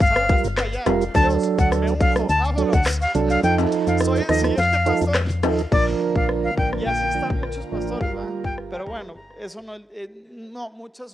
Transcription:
0.00 0.35 G1 loud
0.00 0.42 F5 loud
0.00 kick loud
0.00 shaker medium
0.16 cross-stick loud
0.16 shaker medium
0.29 0.47 G3 medium
0.29 0.48 F4 medium
0.29 0.48 A#4 medium
0.29 kick loud
0.29 closed hi-hat medium
0.29 shaker medium
0.44 0.78 G1 loud
0.44 shaker medium
0.57 cross-stick loud
0.57 clap loud
0.57 shaker medium
0.73 shaker medium
0.86 1.09 F1 medium
0.86 1.05 G3 medium
0.86 1.05 F4 medium
0.86 1.05 A#4 medium
0.86 cross-stick medium
0.86 closed hi-hat medium
0.86 high timbale medium
0.86 shaker medium
1.01 shaker medium
1.15 1.38 D2 loud
1.15 1.94 F#3 medium
1.15 1.94 D4 medium
1.15 1.94 A4 loud
1.15 1.26 A5 loud
1.15 kick loud
1.15 shaker medium
1.30 shaker medium
1.43 closed hi-hat medium
1.43 shaker medium
1.58 2.02 D2 medium
1.58 1.69 F#5 medium
1.58 kick medium
1.58 shaker medium
1.72 cross-stick loud
1.72 shaker medium
1.87 shaker medium
2.00 2.23 C2 loud
2.00 2.27 F#3 medium
2.00 2.27 D4 medium
2.00 2.27 A4 medium
2.00 2.12 F5 medium
2.00 kick medium
2.00 closed hi-hat medium
2.00 shaker medium
2.16 cross-stick loud
2.16 shaker medium
2.29 2.64 D2 loud
2.29 2.41 A5 loud
2.29 shaker medium
2.44 shaker medium
2.57 2.76 F#3 medium
2.57 2.76 D4 medium
2.57 2.76 A4 medium
2.57 closed hi-hat medium
2.57 shaker medium
2.73 3.06 D2 loud
2.73 2.83 F#5 medium
2.73 kick medium
2.73 shaker medium
2.86 cross-stick loud
2.86 clap loud
2.86 shaker medium
3.01 3.12 F5 medium
3.01 shaker medium
3.15 3.38 C2 loud
3.15 3.41 F#3 medium
3.15 3.41 D4 medium
3.15 3.41 A4 medium
3.15 closed hi-hat medium
3.15 shaker medium
3.30 3.40 F5 medium
3.30 shaker medium
3.43 3.66 F2 loud
3.43 4.23 F3 loud
3.43 4.23 D#4 medium
3.43 4.23 A4 loud
3.43 3.55 G5 loud
3.43 shaker medium
3.58 high timbale medium
3.58 shaker medium
3.72 closed hi-hat medium
3.72 shaker medium
3.87 4.21 F2 medium
3.87 3.97 F5 medium
3.87 shaker medium
4.01 cross-stick loud
4.01 shaker medium
4.16 shaker medium
4.29 4.52 D#2 medium
4.29 4.55 F3 medium
4.29 4.56 D#4 medium
4.29 4.56 A4 medium
4.29 4.41 D#5 medium
4.29 cross-stick medium
4.29 closed hi-hat medium
4.29 shaker medium
4.44 cross-stick medium
4.44 shaker medium
4.58 4.93 F2 loud
4.58 4.99 F5 loud
4.58 shaker medium
4.73 shaker medium
4.86 5.05 F3 medium
4.86 5.05 D#4 medium
4.86 5.05 A4 medium
4.86 closed hi-hat medium
4.86 shaker medium
5.01 5.45 F2 loud
5.01 shaker medium
5.15 cross-stick loud
5.15 clap loud
5.15 shaker medium
5.30 shaker medium
5.43 5.66 D#2 medium
5.43 5.62 F3 medium
5.43 5.62 D#4 medium
5.43 5.62 A4 medium
5.43 cross-stick medium
5.43 closed hi-hat medium
5.43 high timbale medium
5.43 shaker medium
5.58 shaker medium
5.72 5.95 A#1 loud
5.72 10.25 D3 medium
5.72 6.51 F3 medium
5.72 7.98 A#3 medium
5.72 6.51 D4 medium
5.72 10.25 F4 medium
5.72 10.25 A#4 loud
5.72 6.51 A#4 loud
5.72 5.83 D5 medium
5.72 kick loud
5.72 crash medium
6.16 6.49 A#1 medium
6.16 6.26 F5 medium
6.16 kick medium
6.29 cross-stick medium
6.44 6.54 F5 medium
6.57 6.80 A1 medium
6.57 6.84 F3 medium
6.57 6.84 D4 medium
6.57 6.84 A#4 medium
6.57 6.69 G5 medium
6.57 kick medium
6.73 cross-stick medium
6.86 7.21 A#1 loud
6.86 7.27 G5 loud
7.15 7.33 F3 medium
7.15 7.33 D4 medium
7.15 7.33 A#4 medium
7.30 7.64 A#1 medium
7.30 kick medium
7.43 cross-stick medium
7.72 7.95 A1 medium
7.72 7.98 F3 medium
7.72 7.98 D4 medium
7.72 7.99 A#4 medium
8.00 8.23 G1 loud
8.00 8.80 G3 medium
8.00 10.27 G3 medium
8.00 8.80 F4 medium
8.00 8.80 A#4 loud
8.00 8.12 F5 medium
8.00 kick loud
8.44 8.78 G1 medium
8.44 8.54 G5 medium
8.44 kick medium
8.58 cross-stick medium
8.73 8.83 G5 medium
8.86 9.09 F1 medium
8.86 9.13 G3 medium
8.86 9.13 F4 medium
8.86 9.13 A#4 medium
8.86 8.98 A#5 medium
8.86 kick medium
9.02 cross-stick medium
9.15 9.50 G1 loud
9.15 9.56 A#5 medium
9.30 cross-stick medium
9.43 9.62 G3 medium
9.43 9.62 F4 medium
9.43 9.62 A#4 medium
9.59 9.92 G1 medium
9.72 cross-stick medium
10.00 10.23 F1 medium
10.00 10.19 G3 medium
10.00 10.19 F4 medium
10.00 10.19 A#4 medium
10.00 10.12 G5 medium
10.00 cross-stick medium

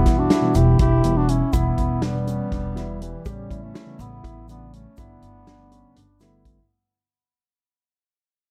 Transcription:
0.00 0.27 B2 medium
0.00 0.27 E3 medium
0.00 0.27 G3 medium
0.00 0.21 B3 medium
0.00 0.28 B3 medium
0.00 0.19 E4 medium
0.06 0.26 E2 medium
0.06 0.26 E4 medium
0.06 kick medium
0.06 snare soft
0.06 closed hi-hat medium
0.17 0.57 D4 medium
0.17 0.57 F#4 medium
0.30 0.71 E4 medium
0.30 snare loud
0.30 closed hi-hat medium
0.30 shaker soft
0.42 0.88 B2 medium
0.42 0.88 E3 medium
0.42 0.88 G3 medium
0.42 0.89 B3 medium
0.54 0.75 E1 medium
0.54 0.80 E4 medium
0.54 0.80 G4 medium
0.54 closed hi-hat medium
0.54 shaker soft
0.79 1.40 E1 medium
0.79 1.20 E4 medium
0.79 1.18 E4 loud
0.79 1.19 G4 medium
0.79 kick loud
0.79 closed hi-hat medium
1.03 1.40 B2 medium
1.03 1.40 E3 medium
1.03 1.41 G3 medium
1.03 1.41 B3 medium
1.03 closed hi-hat medium
1.17 1.30 D4 medium
1.17 1.31 F#4 medium
1.28 1.54 C#4 medium
1.28 1.53 E4 medium
1.28 closed hi-hat medium
1.52 1.74 E1 medium
1.52 1.99 B2 medium
1.52 1.99 E3 medium
1.52 1.99 G3 medium
1.52 2.04 B3 medium
1.52 1.99 B3 medium
1.52 1.94 E4 medium
1.52 2.04 E4 medium
1.52 kick loud
1.52 closed hi-hat medium
1.52 shaker medium
1.78 2.38 E1 medium
1.78 kick medium
1.78 closed hi-hat medium
2.02 3.03 G3 loud
2.02 3.03 B3 medium
2.02 2.22 D4 medium
2.02 snare loud
2.02 closed hi-hat medium
2.02 shaker soft
2.13 2.60 B2 medium
2.13 2.60 E3 medium
2.13 2.61 G3 medium
2.13 2.61 B3 medium
2.27 2.47 C#4 medium
2.27 closed hi-hat medium
2.27 shaker soft
2.52 3.13 E1 medium
2.52 2.72 D4 medium
2.52 kick medium
2.52 snare soft
2.52 closed hi-hat medium
2.75 3.12 B2 medium
2.75 3.13 E3 medium
2.75 3.13 G3 medium
2.75 3.13 B3 medium
2.75 3.17 E4 medium
2.75 snare soft
2.75 closed hi-hat medium
3.02 3.29 E3 medium
3.02 3.27 G3 medium
3.02 closed hi-hat medium
3.25 3.46 A1 loud
3.25 3.71 C#3 medium
3.25 3.72 E3 medium
3.25 3.72 G3 medium
3.25 3.65 G3 medium
3.25 3.72 B3 medium
3.25 3.63 C#4 medium
3.25 3.46 G4 medium
3.25 kick loud
3.25 closed hi-hat medium
3.25 shaker soft
3.50 3.71 A2 medium
3.50 3.70 E4 medium
3.50 kick medium
3.50 closed hi-hat medium
3.63 4.02 A3 medium
3.63 4.01 C#4 medium
3.74 4.15 E4 medium
3.74 snare loud
3.74 closed hi-hat medium
3.74 shaker soft
3.86 4.33 C#3 medium
3.86 4.33 E3 medium
3.86 4.33 G3 medium
3.86 4.33 B3 medium
3.99 4.19 A1 loud
3.99 4.49 B3 medium
3.99 4.48 E4 medium
3.99 closed hi-hat medium
3.99 shaker soft
4.23 4.85 A1 medium
4.23 4.64 E4 medium
4.23 kick loud
4.23 closed hi-hat medium
4.47 4.85 C#3 medium
4.47 4.85 E3 medium
4.47 4.85 G3 medium
4.47 4.86 B3 medium
4.47 4.76 B3 medium
4.47 4.75 D4 medium
4.47 closed hi-hat medium
4.47 shaker soft
4.73 5.00 A3 medium
4.73 5.00 C#4 medium
4.73 closed hi-hat medium
4.97 5.18 G1 medium
4.97 5.43 D3 medium
4.97 5.43 G3 medium
4.97 5.44 A3 medium
4.97 5.44 B3 medium
4.97 6.21 B3 medium
4.97 6.21 D4 medium
4.97 5.38 E4 medium
4.97 kick loud
4.97 closed hi-hat medium
4.97 shaker medium
5.22 5.83 G1 medium
5.22 closed hi-hat medium
5.46 5.68 D4 medium
5.46 snare loud
5.46 closed hi-hat medium
5.46 shaker soft
5.58 6.05 D3 medium
5.58 6.05 G3 medium
5.58 6.05 A3 medium
5.58 6.05 B3 medium
5.71 5.92 C#4 medium
5.71 closed hi-hat medium
5.96 6.57 G1 medium
5.96 6.17 D4 medium
5.96 closed hi-hat medium
6.20 6.57 D3 medium
6.20 6.58 G3 medium
6.20 6.58 A3 medium
6.20 6.58 B3 loud
6.20 6.61 E4 medium
6.20 snare soft
6.20 closed hi-hat medium
6.20 shaker soft
6.45 kick medium
6.45 closed hi-hat medium

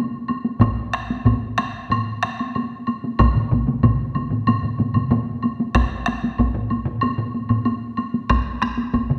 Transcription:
0.28 taiko high medium
0.28 high woodblock soft
0.45 taiko high medium
0.60 taiko loud
0.60 taiko low-mid loud
0.60 taiko high medium
0.60 high woodblock soft
0.93 taiko rim medium
1.10 taiko high medium
1.25 taiko medium
1.25 taiko low-mid loud
1.25 taiko high medium
1.25 high woodblock soft
1.58 taiko rim medium
1.58 taiko high medium
1.58 high woodblock soft
1.90 taiko low-mid medium
1.90 taiko high medium
1.90 high woodblock medium
2.23 taiko rim medium
2.23 taiko high soft
2.39 taiko high medium
2.39 high woodblock soft
2.55 taiko high medium
2.55 high woodblock soft
2.87 taiko high medium
2.87 high woodblock soft
3.04 taiko high medium
3.19 taiko loud
3.19 taiko low-mid medium
3.19 taiko mid medium
3.19 taiko high medium
3.19 high woodblock medium
3.35 taiko low-mid medium
3.35 taiko mid medium
3.51 taiko medium
3.51 taiko low-mid medium
3.51 taiko mid medium
3.51 taiko high medium
3.67 taiko low-mid medium
3.67 taiko mid medium
3.67 taiko high medium
3.83 taiko medium
3.83 taiko low-mid loud
3.83 taiko mid loud
3.83 taiko high medium
3.83 high woodblock soft
4.15 taiko low-mid medium
4.15 taiko mid medium
4.15 taiko high medium
4.15 high woodblock soft
4.31 taiko low-mid medium
4.31 taiko mid medium
4.31 taiko high medium
4.47 taiko low-mid medium
4.47 taiko mid medium
4.47 taiko high medium
4.47 high woodblock medium
4.63 taiko low-mid medium
4.63 taiko mid medium
4.78 taiko low-mid medium
4.78 taiko mid medium
4.78 taiko high medium
4.94 taiko low-mid medium
4.94 taiko mid medium
4.94 taiko high medium
4.94 high woodblock soft
5.11 taiko low-mid loud
5.11 taiko mid medium
5.11 taiko high medium
5.11 high woodblock soft
5.43 taiko high medium
5.43 high woodblock soft
5.60 taiko high medium
5.75 taiko rim medium
5.75 taiko loud
5.75 taiko high medium
5.75 high woodblock soft
6.06 taiko rim medium
6.06 taiko high medium
6.24 taiko high medium
6.38 taiko medium
6.38 taiko high medium
6.38 high woodblock soft
6.54 taiko low-mid medium
6.70 taiko high medium
6.70 high woodblock soft
6.85 taiko low-mid loud
7.01 taiko high medium
7.01 high woodblock soft
7.18 taiko low-mid medium
7.34 taiko high medium
7.49 taiko low-mid medium
7.49 taiko high medium
7.49 high woodblock soft
7.65 taiko high medium
7.65 high woodblock soft
7.97 taiko high medium
7.97 high woodblock soft
8.14 taiko high medium
8.30 taiko rim medium
8.30 taiko loud
8.30 taiko high medium
8.30 high woodblock soft
8.62 taiko rim medium
8.62 taiko high medium
8.78 taiko high medium
8.94 taiko medium
8.94 taiko high medium
8.94 high woodblock soft
9.10 taiko mid medium

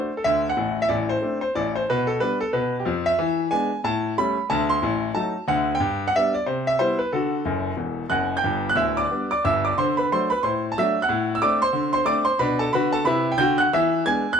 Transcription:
0.00 0.12 C5 medium
0.17 0.23 A4 medium
0.24 0.50 D2 medium
0.24 0.50 D3 medium
0.24 0.46 E5 medium
0.49 0.77 F#5 medium
0.57 0.82 A1 medium
0.57 0.82 A2 medium
0.82 0.88 E5 medium
0.89 1.15 A1 medium
0.89 1.15 A2 medium
0.89 1.05 D5 medium
1.09 1.37 C5 medium
1.22 1.39 A3 soft
1.22 1.40 C4 soft
1.22 1.40 D4 soft
1.41 1.52 C5 medium
1.55 1.81 A1 medium
1.55 1.81 A2 medium
1.55 1.71 D5 medium
1.76 1.86 C5 medium
1.90 2.16 B2 medium
1.90 2.05 B4 medium
2.07 2.18 A4 medium
2.20 2.38 G3 soft
2.20 2.39 B3 soft
2.20 2.39 D4 soft
2.20 2.37 B4 medium
2.41 2.51 A4 medium
2.53 2.81 B2 medium
2.53 2.75 B4 medium
2.80 2.86 G4 medium
2.85 3.12 F2 medium
2.85 3.12 F3 medium
3.06 3.45 E5 medium
3.19 3.46 E3 medium
3.51 3.69 G#3 soft
3.51 3.69 B3 soft
3.51 3.70 D4 soft
3.51 3.79 G#5 medium
3.84 4.12 A2 medium
3.84 4.12 A5 medium
4.18 4.36 G3 soft
4.18 4.36 A3 soft
4.18 4.36 C#4 soft
4.18 4.45 B5 medium
4.50 4.76 D2 medium
4.50 4.76 D3 medium
4.50 4.66 A5 medium
4.70 5.09 C6 medium
4.82 5.09 A1 medium
4.82 5.09 A2 medium
5.14 5.33 F#3 soft
5.14 5.33 A3 soft
5.14 5.33 D#4 soft
5.14 5.43 A5 medium
5.48 5.74 D2 medium
5.48 5.74 D3 medium
5.48 5.71 F#5 medium
5.75 6.03 G5 medium
5.80 6.09 G2 medium
6.08 6.14 F#5 medium
6.16 6.33 G3 soft
6.16 6.34 B3 soft
6.16 6.34 D4 soft
6.16 6.32 E5 medium
6.34 6.45 D5 medium
6.46 6.75 C3 medium
6.46 6.63 C5 medium
6.67 6.78 E5 medium
6.79 6.98 G3 soft
6.79 6.98 B3 soft
6.79 6.99 E4 soft
6.79 6.96 C5 medium
6.99 7.10 B4 medium
7.12 7.39 D3 medium
7.12 7.40 F#4 medium
7.12 8.13 A4 medium
7.45 7.70 F#1 medium
7.45 7.70 F#2 medium
7.77 8.02 E1 medium
7.77 8.02 E2 soft
8.10 8.35 F#1 medium
8.10 8.35 F#2 medium
8.10 8.36 F#5 medium
8.10 8.33 F#6 medium
8.37 8.68 G5 medium
8.37 8.65 G6 medium
8.44 8.71 G1 medium
8.44 8.70 G2 medium
8.69 8.77 F#6 medium
8.76 9.03 D1 medium
8.76 9.03 D2 medium
8.76 8.95 E5 medium
8.76 8.93 E6 medium
8.97 9.28 D5 medium
8.97 9.25 D6 medium
9.11 9.29 G3 soft
9.11 9.29 B3 soft
9.11 9.29 D4 soft
9.31 9.43 D5 medium
9.31 9.42 D6 medium
9.44 9.71 G1 medium
9.44 9.70 G2 medium
9.44 9.63 E5 medium
9.44 9.61 E6 medium
9.65 9.77 D5 medium
9.65 9.75 D6 medium
9.78 10.05 D3 medium
9.78 9.96 C5 medium
9.78 9.94 C6 medium
9.97 10.09 B4 medium
9.97 10.08 B5 medium
10.12 10.29 F#3 soft
10.12 10.29 A3 soft
10.12 10.29 D4 soft
10.12 10.29 C5 medium
10.12 10.28 C6 medium
10.30 10.43 B4 medium
10.30 10.41 B5 medium
10.43 10.71 A2 medium
10.43 10.68 C5 medium
10.43 10.65 C6 medium
10.72 10.77 A5 medium
10.78 10.95 F#3 soft
10.78 10.95 A3 soft
10.78 10.96 D4 soft
10.78 11.02 E5 medium
10.78 10.99 E6 medium
11.02 11.33 F#5 medium
11.02 11.30 F#6 medium
11.09 11.36 A2 medium
11.35 11.41 E6 medium
11.42 11.60 A3 medium
11.42 11.60 C4 soft
11.42 11.60 D4 soft
11.42 11.60 D5 medium
11.42 11.58 D6 medium
11.62 11.92 C5 medium
11.62 11.89 C6 medium
11.73 12.01 D3 medium
11.93 12.06 C5 medium
11.93 12.04 C6 medium
12.05 12.24 A3 medium
12.05 12.24 C4 soft
12.05 12.25 D4 medium
12.05 12.25 D5 medium
12.05 12.23 D6 medium
12.25 12.38 C5 medium
12.25 12.36 C6 medium
12.39 12.66 B2 medium
12.39 12.67 D4 medium
12.39 12.58 B4 medium
12.39 12.56 B5 medium
12.59 12.72 A4 medium
12.59 12.70 A5 medium
12.73 12.99 D3 medium
12.73 13.00 F#4 medium
12.73 12.92 B4 medium
12.73 12.89 B5 medium
12.93 13.05 A4 medium
12.93 13.03 A5 medium
13.04 13.31 C3 medium
13.04 13.33 E4 medium
13.04 13.30 B4 medium
13.04 13.28 B5 medium
13.32 13.38 G5 medium
13.38 13.64 D3 medium
13.38 13.66 F#4 medium
13.38 13.57 G5 medium
13.38 13.55 G6 loud
13.58 13.71 F#5 medium
13.58 13.69 F#6 medium
13.73 14.00 E3 medium
13.73 14.03 E5 medium
13.73 14.00 E6 medium
14.05 14.23 G#3 soft
14.05 14.24 B3 soft
14.05 14.24 D4 soft
14.05 14.30 G#5 medium
14.05 14.27 G#6 medium
14.33 14.38 F#6 medium

